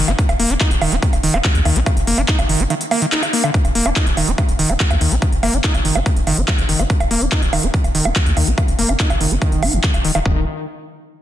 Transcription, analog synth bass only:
0.08 0.14 F#1 medium
0.29 0.35 D#1 medium
0.40 0.45 D#1 loud
0.50 0.56 D#1 medium
0.71 0.77 D#1 medium
0.81 0.87 D#1 loud
0.92 0.98 D#1 medium
1.13 1.19 D#1 medium
1.23 1.29 D#1 medium
1.34 1.40 D#1 medium
1.55 1.61 D#2 medium
1.65 1.71 D#2 loud
1.76 1.82 A#1 medium
1.97 2.03 F1 medium
2.07 2.13 F1 loud
2.18 2.24 F1 medium
2.39 2.45 F#1 medium
2.49 2.55 F#1 loud
2.60 2.66 F#1 medium
3.65 3.71 D#1 medium
3.75 3.81 D#1 loud
3.86 3.92 D#1 medium
4.07 4.13 D#1 medium
4.17 4.23 D#1 loud
4.28 4.34 D#1 loud
4.49 4.54 D#1 medium
4.59 4.65 D#1 medium
4.70 4.75 D#1 medium
4.91 4.96 D#2 medium
5.01 5.07 D#2 loud
5.12 5.17 A#1 medium
5.33 5.38 F1 medium
5.43 5.49 F1 loud
5.54 5.59 F1 medium
5.74 5.80 F#1 medium
5.85 5.91 F#1 loud
5.95 6.01 F#1 medium
6.16 6.22 D#1 medium
6.27 6.33 F#1 loud
6.37 6.43 F#1 medium
6.58 6.64 F#1 medium
6.69 6.75 F#1 loud
6.79 6.85 F#1 medium
7.00 7.06 D#1 medium
7.11 7.17 D#1 loud
7.21 7.27 D#1 medium
7.42 7.48 D#1 medium
7.53 7.59 D#1 loud
7.63 7.69 D#1 medium
7.84 7.90 D#1 medium
7.95 8.01 D#1 loud
8.05 8.11 D#1 medium
8.26 8.32 D#2 medium
8.37 8.43 D#2 loud
8.47 8.53 A#1 medium
8.68 8.74 F1 medium
8.79 8.85 F1 loud
8.89 8.95 F1 medium
9.10 9.16 F#1 medium
9.21 9.27 F#1 loud
9.31 9.37 F#1 loud
9.52 9.58 D#1 medium
9.63 9.68 F#1 loud
9.73 9.79 F#1 loud
9.94 10.00 D#1 medium
10.05 10.10 D#1 loud
10.15 10.21 D#1 medium
10.26 10.45 D#1 loud

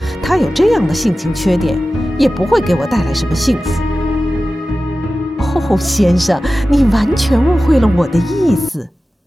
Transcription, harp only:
0.00 1.38 C#4 medium
0.00 0.28 E4 medium
0.00 1.96 F#4 medium
0.00 1.30 A#4 medium
0.22 0.63 D#4 medium
0.57 1.31 E4 medium
1.25 1.66 D#4 medium
1.60 2.96 E4 medium
1.94 5.05 B3 medium
2.63 4.90 G#4 medium
2.97 3.71 E4 medium
3.65 4.06 D#4 medium
4.00 4.74 E4 medium
4.68 5.09 D#4 medium
5.03 6.42 E4 medium
5.38 7.11 C#4 medium
6.08 8.35 G#4 medium
6.43 7.46 E4 medium
7.12 8.69 C#4 medium
7.46 8.20 E4 medium
8.14 8.54 D#4 medium
8.48 8.69 E4 medium

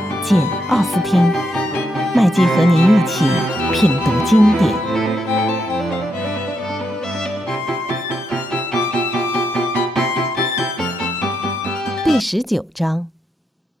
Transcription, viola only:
0.10 0.18 D4 medium
0.30 0.38 D4 medium
0.51 0.59 D4 medium
0.72 0.80 D4 medium
0.93 1.01 D4 medium
1.14 1.22 D#4 medium
1.34 1.42 D#4 medium
1.55 1.63 D#4 medium
1.75 1.83 D#4 medium
1.95 2.03 D#4 medium
2.15 2.23 D#4 medium
2.36 2.47 C4 medium
2.45 2.56 E4 medium
2.55 2.67 C4 medium
2.66 2.75 E4 medium
2.76 2.88 C4 medium
2.87 2.99 E4 medium
2.97 3.09 C4 medium
3.08 3.17 E4 medium
3.18 3.30 C4 medium
3.28 3.40 E4 medium
3.38 3.50 C4 medium
3.49 3.58 E4 medium
3.59 3.71 B3 medium
3.70 3.82 E4 medium
3.80 3.92 B3 medium
3.91 4.00 E4 medium
4.01 4.13 B3 medium
4.12 4.24 E4 medium
4.22 4.34 B3 medium
4.32 4.42 E4 medium
4.43 4.55 B3 medium
4.54 4.66 E4 medium
4.64 4.76 B3 medium
4.75 4.84 E4 medium
4.85 4.97 C4 medium
4.96 5.07 E4 medium
5.06 5.19 C4 medium
5.17 5.27 E4 medium
5.27 5.39 C4 medium
5.38 5.50 E4 medium
5.48 5.61 C4 medium
5.59 5.69 E4 soft
5.70 5.82 C4 medium
5.80 5.93 D4 medium
5.92 6.04 C4 medium
6.02 6.13 D4 soft
6.14 6.27 B3 medium
6.26 6.38 D4 soft
6.36 6.49 B3 soft
6.47 6.58 D4 soft
6.58 6.71 B3 soft
6.69 6.82 D4 soft
6.80 6.93 B3 soft
6.91 7.02 D4 soft
7.03 7.16 B3 soft
7.14 7.26 D4 soft
7.25 7.37 B3 soft
7.36 7.46 D4 soft
7.47 7.55 E4 medium
7.68 7.76 E4 medium
7.89 7.97 E4 medium
8.09 8.17 E4 medium
8.30 8.38 E4 medium
8.51 8.59 E4 medium
8.72 8.80 F4 medium
8.93 9.01 F4 medium
9.14 9.22 F4 medium
9.34 9.42 F4 medium
9.55 9.63 F4 medium
9.76 9.84 F4 medium
9.96 10.04 E4 medium
10.17 10.25 E4 medium
10.38 10.46 E4 medium
10.59 10.67 E4 medium
10.79 10.87 C4 medium
11.01 11.09 C4 medium
11.22 11.30 B3 medium
11.44 11.52 B3 medium
11.65 11.73 B3 medium
11.87 11.95 B3 medium
12.08 12.16 B3 medium

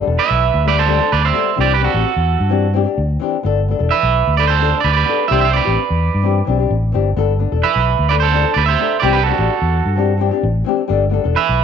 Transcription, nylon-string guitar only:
0.07 0.22 D4 soft
0.07 0.22 A4 medium
0.11 0.24 B3 soft
0.64 0.80 G3 medium
0.64 0.80 B3 medium
0.64 0.81 D4 medium
0.64 muted nylon-string guitar stroke medium
0.87 1.01 G3 medium
0.87 1.01 B3 medium
0.87 1.00 D4 medium
0.87 0.99 A4 medium
1.00 1.16 B3 soft
1.00 1.15 D4 soft
1.00 1.15 A4 medium
1.32 1.49 G3 medium
1.32 1.50 B3 medium
1.32 1.51 A4 medium
1.32 muted nylon-string guitar stroke medium
1.56 1.72 E3 medium
1.56 1.73 C4 medium
1.56 1.73 D4 medium
1.56 1.74 G4 medium
1.79 1.93 E3 medium
1.79 1.94 C4 medium
1.79 1.94 D4 medium
1.79 1.92 G4 medium
1.93 2.09 C4 soft
1.93 2.08 G4 medium
2.49 2.65 E3 medium
2.49 2.66 C4 medium
2.49 2.66 D4 medium
2.49 2.67 G4 medium
2.73 2.87 E3 medium
2.73 2.87 C4 medium
2.73 2.85 D4 medium
2.73 2.83 G4 medium
2.84 3.01 D4 medium
2.84 3.00 G4 medium
2.84 muted nylon-string guitar stroke soft
3.20 3.36 E3 medium
3.20 3.36 C4 medium
3.20 3.37 D4 medium
3.20 3.37 G4 medium
3.43 3.59 B3 medium
3.43 3.60 D4 medium
3.43 3.60 A4 medium
3.68 3.81 B3 medium
3.68 3.82 D4 medium
3.68 3.78 A4 medium
3.79 3.94 A4 medium
3.83 3.96 D4 soft
4.35 4.53 D4 medium
4.35 4.53 A4 medium
4.35 muted nylon-string guitar stroke medium
4.59 4.73 B3 medium
4.59 4.74 D4 medium
4.59 4.70 A4 medium
4.72 4.88 D4 soft
4.72 muted nylon-string guitar stroke medium
5.05 5.21 B3 medium
5.05 5.23 D4 medium
5.05 5.23 A4 medium
5.29 5.45 E3 medium
5.29 5.45 C4 medium
5.29 5.46 D4 medium
5.29 5.46 G4 medium
5.52 5.66 E3 medium
5.52 5.66 C4 medium
5.52 5.65 D4 medium
5.65 5.81 C4 soft
5.65 5.80 D4 soft
5.65 5.80 G4 medium
6.22 6.38 E3 medium
6.22 6.38 C4 medium
6.22 6.39 D4 medium
6.22 6.40 G4 medium
6.45 6.59 E3 medium
6.45 6.60 C4 medium
6.45 6.59 D4 medium
6.49 6.58 G4 medium
6.59 6.75 C4 soft
6.59 6.74 D4 medium
6.59 6.73 G4 medium
6.92 7.08 E3 medium
6.92 7.09 C4 medium
6.92 7.09 D4 medium
6.92 7.09 G4 medium
7.16 7.32 B3 medium
7.16 7.32 D4 medium
7.16 7.33 A4 medium
7.39 7.52 B3 medium
7.39 7.53 D4 medium
7.52 7.68 D4 soft
7.52 7.66 A4 medium
8.08 8.24 B3 medium
8.08 8.25 D4 medium
8.12 8.26 A4 medium
8.32 8.45 B3 medium
8.32 8.46 D4 medium
8.36 8.42 A4 medium
8.43 8.58 A4 medium
8.47 8.60 D4 soft
8.79 8.94 B3 medium
8.79 8.95 D4 medium
8.79 8.96 A4 medium
9.02 9.17 E3 medium
9.02 9.18 C4 medium
9.02 9.18 D4 medium
9.02 9.19 G4 medium
9.26 9.39 E3 medium
9.26 9.39 C4 medium
9.26 9.37 D4 medium
9.26 9.36 G4 medium
9.37 9.52 D4 medium
9.37 9.52 G4 medium
9.41 muted nylon-string guitar stroke soft
9.95 10.11 E3 medium
9.95 10.11 C4 medium
9.95 10.12 D4 medium
9.95 10.12 G4 medium
10.18 10.31 E3 medium
10.18 10.32 C4 medium
10.18 10.32 D4 medium
10.18 10.30 G4 medium
10.31 10.47 C4 soft
10.31 10.46 D4 medium
10.31 10.45 G4 medium
10.64 10.80 E3 medium
10.64 10.81 C4 medium
10.64 10.82 D4 medium
10.69 10.82 G4 medium
10.88 11.03 G3 medium
10.88 11.04 B3 medium
10.88 11.04 D4 medium
10.88 11.05 A4 medium
11.09 11.24 G3 medium
11.09 11.24 B3 medium
11.09 11.24 D4 medium
11.09 11.22 A4 medium
11.24 11.40 B3 soft
11.24 11.39 D4 soft
11.24 11.38 A4 soft

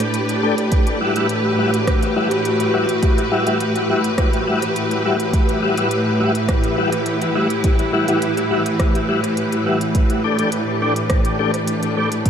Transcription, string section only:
0.00 12.29 A2 medium
0.00 0.72 A3 medium
0.00 2.58 D4 medium
0.00 12.29 G4 medium
0.00 12.29 B4 medium
0.93 12.29 E3 medium
1.40 6.47 F#4 medium
6.31 10.98 E4 medium
10.71 12.29 D4 medium

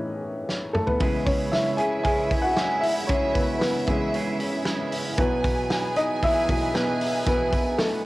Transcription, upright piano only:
0.00 1.03 A2 medium
0.00 1.00 E3 medium
0.00 0.88 B3 medium
0.00 1.03 C#4 medium
0.00 1.02 D#4 medium
0.00 0.86 B4 medium
0.00 1.03 C#5 loud
0.00 1.03 D#5 loud
0.73 0.87 A3 medium
0.73 0.86 A4 medium
0.86 1.24 B3 medium
0.86 1.28 B4 medium
1.00 1.35 C#3 medium
1.00 1.35 E3 soft
1.00 1.36 G#3 medium
1.26 1.51 C#4 medium
1.26 1.51 C#5 medium
1.52 1.78 E4 medium
1.52 1.79 E5 medium
1.77 2.04 G#4 medium
1.77 2.02 G#5 loud
2.03 2.42 G#4 medium
2.03 2.45 G#5 loud
2.42 2.81 F#4 medium
2.42 2.79 F#5 loud
2.81 3.07 E4 medium
2.81 3.09 E5 medium
3.07 3.34 C#4 medium
3.07 3.35 C#5 medium
3.34 3.59 B3 medium
3.34 3.57 B4 medium
3.59 4.62 B3 medium
3.59 4.60 B4 medium
3.87 4.62 C#3 medium
3.87 4.62 E3 medium
3.87 4.62 G#3 medium
5.18 5.93 B2 medium
5.18 5.93 E3 medium
5.18 5.93 F#3 medium
5.18 5.93 B3 medium
5.18 5.99 B4 medium
5.97 6.22 D#4 medium
5.97 6.23 D#5 loud
6.24 6.72 E4 medium
6.24 6.77 E5 loud
6.49 6.72 B2 medium
6.49 6.72 E3 medium
6.49 6.73 F#3 medium
6.75 7.24 B3 medium
6.75 7.26 B4 medium
7.27 7.76 B3 medium
7.27 7.81 B4 loud
7.78 8.03 A3 medium
7.78 8.05 A4 medium

